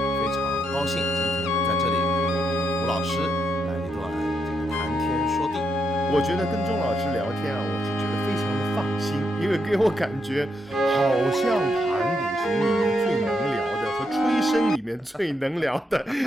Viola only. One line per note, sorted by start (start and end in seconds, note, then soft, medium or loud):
0.00 0.62 C#4 medium
0.66 1.45 C#4 medium
1.48 3.07 C#4 medium
3.10 3.90 C#4 medium
3.91 4.69 D#4 medium
4.72 5.56 D#4 medium
5.55 6.37 C#4 medium
6.38 7.25 C#4 medium
7.24 10.52 C4 medium
10.71 11.41 C#4 medium
12.43 13.13 G#3 medium
14.10 14.76 C4 medium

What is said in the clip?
非常高兴今天能在这里和我们的胡老师来一段这个谈天说地。我觉得跟钟老师聊天啊，我是觉得非常的放心，因为给我感觉好像弹古琴里面最能聊的和吹笙里面最能聊的